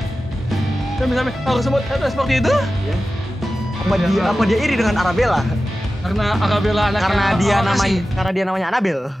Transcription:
0.00 picked electric bass E1, distorted electric guitar E2 B2, kick, open hi-hat
0.31 picked electric bass E1, distorted electric guitar E2 B2, kick, open hi-hat
0.48 picked electric bass G1, distorted electric guitar G2 D3 G3, snare, open hi-hat
0.53 lead electric guitar G5
0.81 kick, open hi-hat
0.96 picked electric bass E1, distorted electric guitar E2 B2 E3, kick, open hi-hat
1.03 lead electric guitar E5
1.17 lead electric guitar D5
1.28 muted distorted electric guitar stroke, muted picked electric bass stroke, open hi-hat
1.34 lead electric guitar E5
1.46 picked electric bass E1, distorted electric guitar E2 B2, lead electric guitar E5, snare, open hi-hat
1.77 picked electric bass A1, distorted electric guitar A2 E3 A3, open hi-hat
1.86 kick
1.95 picked electric bass E1, distorted electric guitar E2 B2, kick, open hi-hat
2.26 picked electric bass E1, distorted electric guitar E2 B2, kick, open hi-hat
2.44 picked electric bass G1, distorted electric guitar G2 D3 G3, snare, open hi-hat
2.75 kick, open hi-hat
2.92 picked electric bass E1, distorted electric guitar E2 B2 E3, kick, open hi-hat
3.22 muted picked electric bass stroke, muted distorted electric guitar stroke, open hi-hat
3.40 picked electric bass E1, distorted electric guitar E2 B2, lead electric guitar B5, snare, open hi-hat
3.72 picked electric bass A1, distorted electric guitar A2 E3 A3, lead electric guitar D6, open hi-hat
3.81 kick
3.89 picked electric bass D2, distorted electric guitar D3 A3 D4, kick, snare
4.07 snare
4.23 lead electric guitar B5, snare
4.31 snare
4.38 picked electric bass E1, distorted electric guitar E2 B2 E3, snare
4.55 snare
4.71 snare
4.79 snare
4.87 picked electric bass E1, distorted electric guitar E2 B2 E3, kick, crash
5.18 muted distorted electric guitar stroke, kick, crash
5.36 picked electric bass E1, distorted electric guitar E2 B2, snare, crash
5.66 picked electric bass A1, distorted electric guitar A2 E3 A3, crash
5.84 picked electric bass E1, distorted electric guitar E2 B2, kick, crash
6.15 picked electric bass E1, distorted electric guitar E2 B2, kick, crash
6.33 picked electric bass G1, distorted electric guitar G2 D3 G3, snare, crash
6.65 kick, crash
6.82 picked electric bass E1, distorted electric guitar E2 B2 E3, kick, crash
7.13 muted distorted electric guitar stroke, kick, crash
7.30 picked electric bass E1, distorted electric guitar E2 B2, snare, crash
7.62 picked electric bass A1, distorted electric guitar A2 E3 A3, crash
7.80 picked electric bass E1, distorted electric guitar E2 B2, kick, crash
8.11 picked electric bass E1, distorted electric guitar E2 B2, kick, crash

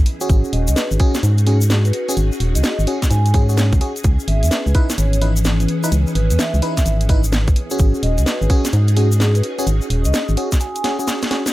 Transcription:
Already playing: ambient pad E3 C#4 B4 D#6, string machine B3 E4 G#4
0.06 open hi-hat
0.21 fm electric piano C#4 F#4 G#4, closed hi-hat, shaker
0.29 fm bass G#1, string machine C#4 D#4 F#4 G#4, kick, closed hi-hat, shaker
0.44 shaker
0.53 fm bass D#1, vibraphone D#5, open hi-hat
0.62 ambient pad F#4
0.68 fm bass C#2, vibraphone D#5, closed hi-hat, shaker
0.76 vibraphone B4, snare, shaker
0.91 fm bass G#1, shaker
1.00 fm electric piano C#4 F#4 G#4, kick, open hi-hat
1.15 snare, closed hi-hat, shaker
1.23 fm bass G#2, closed hi-hat, shaker
1.38 closed hi-hat, shaker
1.47 fm electric piano C#4 F#4 G#4, open hi-hat
1.61 ambient pad G#4, shaker
1.70 vibraphone G#4, snare, shaker
1.85 vibraphone B4, closed hi-hat, shaker
1.93 vibraphone B4, open hi-hat
2.08 fm electric piano C#4 F#4 G#4, closed hi-hat, shaker
2.17 fm bass G#1, closed hi-hat, shaker
2.32 shaker
2.40 fm bass D#1, open hi-hat
2.55 fm bass C#2, vibraphone D#5, closed hi-hat, shaker
2.63 vibraphone D#5, snare, shaker
2.79 fm bass G#1, shaker
2.87 fm electric piano C#4 F#4 G#4, open hi-hat
3.02 kick, snare, closed hi-hat, shaker
3.10 fm bass G#2, vibraphone G#5, closed hi-hat, shaker
3.26 vibraphone G#5, closed hi-hat, shaker
3.34 fm electric piano C#4 F#4 G#4, kick, open hi-hat
3.49 fm electric piano C#4 F#4 G#4, shaker
3.57 snare, shaker
3.73 fm bass C#2, kick, closed hi-hat, shaker
3.81 fm electric piano C#4 F#4 G#4, open hi-hat
3.96 closed hi-hat, shaker
4.04 fm bass C#2, string machine B3 C#4 E4, kick, closed hi-hat, shaker
4.19 shaker
4.28 fm bass G#1, vibraphone E5, open hi-hat
4.43 fm bass E2, ambient pad B4, vibraphone E5, closed hi-hat, shaker
4.51 vibraphone B4, snare, shaker
4.66 fm bass C#2, shaker
4.72 ambient pad E3, fm electric piano D#4 E4 B4, kick, open hi-hat
4.90 snare, closed hi-hat, shaker
4.98 fm bass G#1, vibraphone C#5, ambient pad D#6, closed hi-hat, shaker
5.13 closed hi-hat, shaker
5.22 fm electric piano D#4 E4 B4, open hi-hat
5.36 shaker
5.45 snare, shaker
5.60 closed hi-hat, shaker
5.68 open hi-hat
5.84 fm electric piano D#4 E4 B4, closed hi-hat, shaker
5.92 fm bass C#2, closed hi-hat, shaker
6.07 shaker
6.15 fm bass G#1, vibraphone B4, open hi-hat
6.30 fm bass E2, closed hi-hat, shaker
6.39 vibraphone E5, snare, shaker
6.54 fm bass C#2, shaker
6.62 fm electric piano D#4 E4 B4, open hi-hat
6.77 kick, snare, closed hi-hat, shaker
6.86 fm bass G#1, closed hi-hat, shaker
7.01 closed hi-hat, shaker
7.09 fm electric piano D#4 E4 B4, kick, open hi-hat
7.24 shaker
7.32 snare, shaker
7.48 kick, closed hi-hat, shaker
7.56 open hi-hat
7.71 fm electric piano C#4 F#4 G#4, closed hi-hat, shaker
7.79 fm bass G#1, string machine C#4 D#4 F#4 G#4, kick, closed hi-hat, shaker
7.95 shaker
8.03 fm bass D#1, vibraphone D#5, open hi-hat
8.18 fm bass C#2, vibraphone D#5, closed hi-hat, shaker
8.23 ambient pad F#4, vibraphone B4, snare, shaker
8.42 fm bass G#1, shaker
8.50 fm electric piano C#4 F#4 G#4, kick, open hi-hat
8.65 snare, closed hi-hat, shaker
8.73 fm bass G#2, closed hi-hat, shaker
8.88 closed hi-hat, shaker
8.97 fm electric piano C#4 F#4 G#4, open hi-hat
9.12 shaker
9.17 ambient pad G#4, vibraphone G#4, snare, shaker
9.35 vibraphone B4, closed hi-hat, shaker
9.43 vibraphone B4, open hi-hat
9.59 fm electric piano C#4 F#4 G#4, closed hi-hat, shaker
9.67 fm bass G#1, closed hi-hat, shaker
9.81 shaker
9.90 fm bass D#1, open hi-hat
10.05 fm bass C#2, vibraphone D#5, closed hi-hat, shaker
10.14 vibraphone D#5, snare, closed hi-hat, shaker
10.29 fm bass G#1, shaker
10.37 fm electric piano C#4 F#4 G#4, open hi-hat
10.52 kick, snare, closed hi-hat, shaker
10.60 vibraphone G#5, closed hi-hat, shaker
10.75 vibraphone G#5, closed hi-hat, shaker
10.84 fm electric piano C#4 F#4 G#4, snare, open hi-hat
10.99 fm electric piano C#4 F#4 G#4, shaker
11.08 snare, shaker
11.22 snare, closed hi-hat, shaker
11.31 fm electric piano C#4 F#4 G#4, snare, open hi-hat
11.46 snare, closed hi-hat, shaker

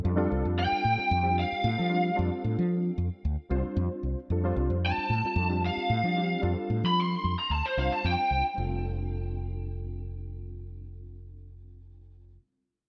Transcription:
0.03 fretless electric bass F2, reed electric piano G3 C4 D4 F4 A4
0.16 reed electric piano G3 C4 D4 F4 A4
0.32 fretless electric bass C2
0.45 fretless electric bass F2
0.59 lead electric guitar G5
0.72 muted fretless electric bass stroke
0.85 fretless electric bass A2
0.96 reed electric piano G3 C4 D4 F4 A4, muted fretless electric bass stroke
1.11 fretless electric bass F2
1.22 reed electric piano G3 C4 D4 F4 G4
1.40 lead electric guitar F5
1.52 muted fretless electric bass stroke
1.64 fretless electric bass A2
1.77 fretless electric bass F3, reed electric piano G3 C4 D4 F4 A4
1.88 reed electric piano G3 C4 D4 F4 G4
2.15 fretless electric bass F2, reed electric piano G3 C4 D4 F4 A4
2.44 fretless electric bass A2
2.59 fretless electric bass F3
2.98 fretless electric bass F2
3.25 fretless electric bass D2
3.49 fretless electric bass C2, reed electric piano G3 C4 D4 F4 C5
3.65 muted fretless electric bass stroke
3.77 fretless electric bass F2
4.03 fretless electric bass C2
4.30 fretless electric bass F2, reed electric piano G3 C4 D4 F4 A4
4.43 reed electric piano G3 C4 D4 F4 C5
4.56 fretless electric bass C2
4.70 fretless electric bass F2
4.86 lead electric guitar A5
4.98 muted fretless electric bass stroke
5.10 fretless electric bass A2
5.23 reed electric piano G3 C4 D4 F4 A4, muted fretless electric bass stroke
5.36 fretless electric bass F2
5.49 reed electric piano G3 C4 D4 F4 G4
5.66 lead electric guitar F5
5.77 muted fretless electric bass stroke
5.90 fretless electric bass A2
6.03 fretless electric bass F3, reed electric piano G3 C4 D4 F4 G4
6.16 reed electric piano G3 C4 D4 F4 G4
6.41 fretless electric bass F2, reed electric piano G3 C4 D4 F4 A4
6.70 fretless electric bass A2
6.84 fretless electric bass F3, lead electric guitar B5
7.00 lead electric guitar C6
7.24 fretless electric bass F2
7.39 lead electric guitar A#5
7.50 fretless electric bass D2, lead electric guitar A5
7.66 lead electric guitar C5
7.77 fretless electric bass C2, reed electric piano G3 C4 D4 F4 C5, lead electric guitar F5
7.92 lead electric guitar A5
8.04 fretless electric bass F2, lead electric guitar G5
8.31 fretless electric bass C2
8.54 reed electric piano G3 C4 D4
8.58 fretless electric bass F1, reed electric piano F4 A4

